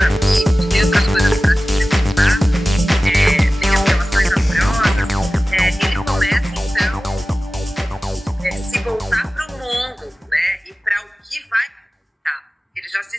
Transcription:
Already playing: ambient pad G3 D4 A4
0.10 acid bass G2, snare, shaker
0.22 sub bass G1, acid bass G2, open hi-hat, ride
0.34 acid bass F2, shaker
0.46 acid bass G2, kick, ride, shaker
0.59 snare, low conga, shaker
0.71 sub bass G1, acid bass G2, open hi-hat, ride
0.83 ride, low conga, shaker
0.95 acid bass G3, kick, snare, clap, ride, shaker
1.08 acid bass G2, snare, shaker
1.19 sub bass G1, acid bass G2, snare, open hi-hat, ride
1.32 acid bass F2, cross-stick, snare, shaker
1.44 acid bass G2, kick, ride, shaker
1.56 snare, shaker
1.68 sub bass G1, acid bass G2, open hi-hat, ride
1.80 shaker
1.92 acid bass G3, kick, snare, clap, ride, shaker
2.05 acid bass G2, shaker
2.17 sub bass G1, acid bass G2, open hi-hat, ride
2.29 acid bass F2, shaker
2.41 acid bass G2, kick, ride, shaker
2.54 clap, low conga, shaker
2.66 sub bass G1, acid bass G2, open hi-hat, ride
2.78 low conga, shaker
2.90 acid bass G3, kick, snare, clap, ride, shaker
3.03 acid bass G2, shaker
3.15 sub bass G1, acid bass G2, open hi-hat, ride
3.27 acid bass F2, cross-stick, snare, low conga, shaker
3.39 acid bass G2, kick, snare, ride, shaker
3.52 snare, shaker
3.63 sub bass G1, acid bass G3, snare, open hi-hat, ride
3.76 snare, ride, shaker
3.88 acid bass G2, kick, snare, clap, ride, shaker
4.00 ride, shaker
4.12 sub bass G1, acid bass G2, open hi-hat, ride
4.25 acid bass F3, shaker
4.36 acid bass G2, ambient pad G3 D4 D5 G5, kick, crash, ride, impact, shaker
4.49 snare, low conga, shaker
4.61 sub bass G1, acid bass G2, open hi-hat, ride
4.73 ride, shaker
4.85 acid bass G3, kick, snare, clap, ride, shaker
4.98 acid bass G2, snare, shaker
5.10 sub bass G1, acid bass G2, snare, open hi-hat, ride
5.22 acid bass F2, snare, low conga, shaker
5.34 acid bass G2, kick, ride, shaker
5.47 snare, shaker
5.58 sub bass G1, acid bass G2, open hi-hat, ride, low conga
5.71 shaker
5.83 acid bass G3, kick, snare, clap, ride, shaker
5.95 acid bass G2, shaker
6.07 sub bass G1, acid bass G2, open hi-hat, ride
6.20 acid bass F2, shaker
6.31 acid bass G2, kick, ride, shaker
6.44 clap, low conga, shaker
6.56 sub bass G1, acid bass G2, open hi-hat, ride
6.68 shaker
6.80 acid bass G3, kick, snare, clap, ride, shaker
6.93 acid bass G2, shaker
7.05 sub bass G1, acid bass G2, open hi-hat, ride
7.17 acid bass F2, snare, shaker
7.29 acid bass G2, kick, ride, shaker
7.42 shaker
7.54 sub bass G1, acid bass G2, open hi-hat, ride
7.66 shaker
7.77 acid bass G3, kick, snare, clap, ride, shaker
7.90 acid bass G2, snare, shaker
8.02 sub bass G1, acid bass G2, open hi-hat, ride
8.15 acid bass F2, shaker
8.27 acid bass G2, kick, ride, shaker
8.39 snare, low conga, shaker
8.51 sub bass G1, acid bass G2, open hi-hat, ride
8.63 ride, shaker
8.75 acid bass G3, kick, snare, clap, ride, shaker
8.88 acid bass G2, snare, shaker
9.00 sub bass G1, acid bass G2, snare, open hi-hat, ride
9.13 acid bass F2, snare, low conga, shaker
9.24 acid bass G2, kick, ride, shaker
9.37 snare, shaker
9.49 sub bass G1, acid bass G2, open hi-hat, ride, low conga
9.61 shaker
9.73 acid bass G3, kick, snare, clap, ride, shaker
9.86 acid bass G2, shaker
9.97 sub bass G1, acid bass G2, open hi-hat, ride
10.10 acid bass F2, shaker
10.21 acid bass G2, kick, ride, shaker
10.34 clap, low conga, shaker
10.46 sub bass G1, acid bass G2, open hi-hat, ride
10.59 shaker
10.70 acid bass G3, kick, snare, clap, ride, shaker
10.83 acid bass G2, shaker
10.95 sub bass G1, acid bass G2, open hi-hat, ride
11.07 acid bass F2, snare, shaker
11.19 acid bass G2, kick, ride, shaker
11.32 shaker
11.44 acid bass G2, sub bass G2, open hi-hat, ride
11.56 shaker
11.68 acid bass G3, kick, snare, clap, ride, shaker
11.81 acid bass G2, snare, shaker
11.92 sub bass G1, acid bass G2, open hi-hat, ride
12.05 acid bass F2, shaker

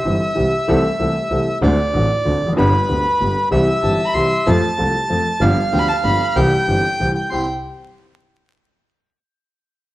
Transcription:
Already playing: bandoneon E5
0.05 double bass G1, upright piano G1 G2 E3 G3 C4 G4
0.35 upright piano C2 C3 E3 G3 C4 G4, double bass C2
0.68 double bass C2, upright piano C2 C3 E3 A3 C4 A4
0.99 double bass C2, upright piano C2 C3 E3 A3 C4 A4
1.30 double bass C2, upright piano C2 C3 E3 A3 C4 A4
1.62 double bass D2, upright piano D2 D3 A3 C4 F#4, bandoneon D5
1.93 upright piano A1 A2 D3 A3 C4 F#4, double bass A1
2.25 double bass D2, upright piano D2 D3 A3 C4 F#4
2.41 double bass F1
2.46 upright piano E2 F2
2.53 double bass G1, upright piano F#2 D3
2.57 upright piano G1 G2 G3 B3 G4, bandoneon B4
2.89 upright piano D2 D3 G3 B3 G4, double bass D2
3.20 double bass G1, upright piano G1 G2 D3 G3 B3 G4
3.51 double bass C2, upright piano C2 C3 E3 G3 C4 G4, bandoneon E5
3.83 double bass G1, upright piano G1 G2 E3 G3 C4 G4, violin A5
4.05 violin A#5 B5
4.14 double bass C2, upright piano C2 C3 E3 G3 C4 G4, violin C6
4.46 double bass F2, upright piano F2 F3 A3 C4 A4, bandoneon A5
4.77 upright piano C2 C3 F3 A3 C4 A4, double bass C2
5.09 double bass F2, upright piano F2 F3 A3 C4 A4
5.41 double bass G1, upright piano G1 G2 F3 B3 D4 G4, bandoneon F5
5.72 double bass D2, upright piano D2 D3 F3 B3 D4 G4, violin G5
5.79 violin B5
5.89 violin A5
6.04 double bass G1, upright piano G1 G2 F3 B3 D4 G4, violin B5
6.36 double bass C2, upright piano C2 C3 E3 G3 C4 G4, bandoneon G5
6.68 double bass G1, upright piano G1 G2 E3 G3 C4 G4
7.00 upright piano C2 C3 E3 G3 C4 G4, double bass C2
7.15 bandoneon G5
7.30 upright piano C2 C4 E4 G4, double bass C2, violin G5, bandoneon C6

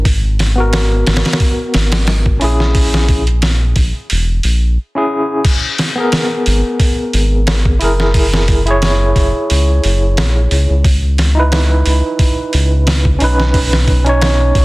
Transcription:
Already playing: analog synth bass G#1
0.05 kick, open hi-hat
0.39 snare, open hi-hat
0.55 tine electric piano B3 F#4
0.60 tine electric piano A#4
0.73 snare, open hi-hat
1.07 analog synth bass G#1, snare, open hi-hat
1.16 snare, open hi-hat
1.25 snare, open hi-hat
1.33 snare, open hi-hat
1.40 kick, open hi-hat
1.74 analog synth bass G#1, snare, open hi-hat
1.92 snare, open hi-hat
2.07 snare, open hi-hat
2.26 kick
2.40 analog synth bass A#1, tine electric piano C#4 E4, open hi-hat
2.44 tine electric piano G#4
2.60 snare
2.75 kick, open hi-hat
2.94 snare
3.09 kick, open hi-hat
3.27 closed hi-hat
3.42 snare, open hi-hat
3.76 analog synth bass A#1, kick, open hi-hat
4.10 analog synth bass E1, open hi-hat
4.43 analog synth bass A#1, open hi-hat
4.95 tine electric piano C#4 E4 G#4
5.45 kick, open hi-hat, crash
5.78 snare, open hi-hat
5.96 tine electric piano B3 G#4
6.00 tine electric piano A#4
6.12 snare, open hi-hat
6.46 analog synth bass G#1, open hi-hat
6.80 kick, open hi-hat
7.13 analog synth bass G#1, open hi-hat
7.47 snare, open hi-hat
7.65 kick
7.79 analog synth bass F#1, tine electric piano E4 G#4, open hi-hat
7.84 tine electric piano A#4
8.00 snare
8.14 kick, open hi-hat
8.34 snare
8.48 kick, open hi-hat
8.66 tine electric piano E4 G#4, closed hi-hat
8.71 tine electric piano C#5
8.82 snare, open hi-hat
9.16 analog synth bass F#1, kick, open hi-hat
9.50 analog synth bass C#2, open hi-hat
9.84 analog synth bass F#1, open hi-hat
10.17 analog synth bass A#1, snare, open hi-hat
10.51 analog synth bass C#2, open hi-hat
10.70 analog synth bass C#2
10.84 kick, open hi-hat
11.18 snare, open hi-hat
11.35 tine electric piano D#4 E4
11.40 tine electric piano B4
11.52 snare, open hi-hat
11.86 analog synth bass C#2, open hi-hat
12.19 kick, open hi-hat
12.53 analog synth bass C#2, open hi-hat
12.87 snare, open hi-hat
13.05 kick
13.19 analog synth bass B1, tine electric piano C#4 D#4, open hi-hat
13.24 tine electric piano B4
13.40 snare
13.54 kick, open hi-hat
13.73 snare
13.88 kick, open hi-hat
14.04 tine electric piano C#4 D#4, closed hi-hat
14.09 tine electric piano C#5
14.21 snare, open hi-hat
14.55 analog synth bass B1, kick, open hi-hat

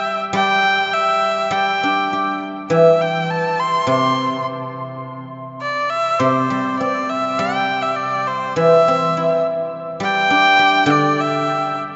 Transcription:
Already playing: guzheng G3, erhu E5
0.33 guzheng G3, erhu G5
0.93 erhu E5
1.51 guzheng G3, erhu G5
1.83 guzheng D4
2.13 guzheng G4
2.70 guzheng E3, erhu E5
3.01 erhu G5
3.30 erhu A5
3.60 erhu C6
3.87 guzheng C3, erhu C6
5.62 erhu D5
5.90 erhu E5
6.19 guzheng C3, erhu C5
6.50 guzheng G3
6.80 guzheng C4, erhu D5
7.09 erhu E5
7.39 guzheng G3, erhu G5
7.82 erhu E5
7.96 erhu D5
8.27 erhu C5
8.56 guzheng E3, erhu E5
8.88 guzheng C4
9.17 guzheng E4
10.00 guzheng G3, erhu G5
10.30 guzheng D4
10.59 guzheng G4
10.86 guzheng D3
10.91 erhu D5
11.20 erhu E5

